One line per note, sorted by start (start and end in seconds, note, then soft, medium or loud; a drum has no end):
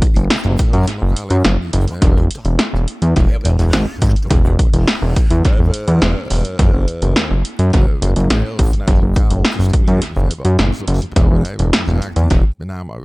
0.02 kick loud
0.02 closed hi-hat medium
0.16 0.29 F#1 loud
0.16 closed hi-hat medium
0.30 snare loud
0.30 closed hi-hat medium
0.45 0.57 F#1 loud
0.59 kick medium
0.59 closed hi-hat medium
0.73 0.86 F#2 loud
0.73 closed hi-hat soft
0.87 closed hi-hat medium
1.02 1.15 F#1 loud
1.16 closed hi-hat medium
1.30 1.43 F#2 loud
1.30 closed hi-hat medium
1.44 1.57 F#1 loud
1.44 snare loud
1.44 closed hi-hat medium
1.73 1.86 F#1 loud
1.73 closed hi-hat medium
1.88 closed hi-hat medium
2.02 2.15 E1 loud
2.02 kick loud
2.02 closed hi-hat medium
2.16 2.29 E1 loud
2.31 closed hi-hat medium
2.45 2.57 E1 loud
2.45 closed hi-hat medium
2.59 snare loud
2.59 closed hi-hat medium
2.73 2.86 E1 loud
2.88 closed hi-hat medium
3.02 3.15 E2 medium
3.02 closed hi-hat soft
3.16 3.29 E1 loud
3.16 kick loud
3.16 closed hi-hat medium
3.45 3.57 E1 loud
3.45 closed hi-hat medium
3.59 3.72 E1 loud
3.59 closed hi-hat medium
3.73 3.86 G#1 medium
3.73 snare loud
3.73 closed hi-hat medium
4.02 4.15 G#1 medium
4.02 kick medium
4.02 closed hi-hat medium
4.16 closed hi-hat medium
4.31 4.43 E1 loud
4.31 kick loud
4.31 closed hi-hat medium
4.45 4.57 E1 loud
4.59 kick loud
4.59 closed hi-hat medium
4.73 4.86 E1 medium
4.73 closed hi-hat medium
4.88 snare loud
4.88 closed hi-hat medium
5.02 5.15 E1 loud
5.16 kick loud
5.16 closed hi-hat medium
5.30 5.43 E2 loud
5.30 closed hi-hat medium
5.45 kick loud
5.45 closed hi-hat medium
5.59 5.72 E1 medium
5.74 closed hi-hat medium
5.88 6.00 E2 loud
5.88 closed hi-hat medium
6.02 6.15 E1 loud
6.02 snare loud
6.02 closed hi-hat medium
6.30 6.43 E1 loud
6.30 open hi-hat medium
6.45 closed hi-hat medium
6.59 6.72 F#1 loud
6.59 kick loud
6.59 closed hi-hat medium
6.73 6.86 F#1 loud
6.88 closed hi-hat medium
7.02 7.15 F#1 loud
7.02 closed hi-hat medium
7.16 snare loud
7.16 closed hi-hat medium
7.30 7.43 F#1 loud
7.45 closed hi-hat medium
7.59 7.72 F#2 loud
7.59 closed hi-hat soft
7.73 7.86 F#1 loud
7.73 kick loud
7.73 closed hi-hat medium
8.02 8.15 F#1 loud
8.02 closed hi-hat medium
8.16 8.29 F#1 loud
8.16 closed hi-hat medium
8.30 8.43 A1 loud
8.30 snare loud
8.30 closed hi-hat medium
8.59 8.72 A1 loud
8.59 kick loud
8.59 closed hi-hat medium
8.73 closed hi-hat medium
8.88 9.00 F#1 loud
8.88 kick loud
8.88 closed hi-hat medium
9.02 9.15 F#1 loud
9.16 kick loud
9.16 closed hi-hat medium
9.30 9.43 F#1 medium
9.30 closed hi-hat medium
9.45 snare loud
9.45 closed hi-hat medium
9.59 9.72 F#1 loud
9.73 kick loud
9.73 closed hi-hat medium
9.88 10.00 F#2 loud
9.88 closed hi-hat soft
10.02 closed hi-hat medium
10.16 10.29 F#1 loud
10.31 closed hi-hat medium
10.45 10.57 F#2 loud
10.45 closed hi-hat medium
10.59 10.72 F#1 loud
10.59 snare loud
10.59 closed hi-hat medium
10.88 11.00 F#1 loud
10.88 closed hi-hat medium
11.02 closed hi-hat medium
11.16 11.29 E1 loud
11.16 kick loud
11.16 closed hi-hat medium
11.30 11.43 E1 loud
11.45 closed hi-hat medium
11.59 11.72 E1 loud
11.59 closed hi-hat medium
11.73 snare loud
11.73 closed hi-hat medium
11.88 12.00 E1 loud
12.02 closed hi-hat medium
12.16 12.29 E2 medium
12.16 closed hi-hat soft
12.30 12.43 E1 loud
12.30 kick loud
12.30 closed hi-hat medium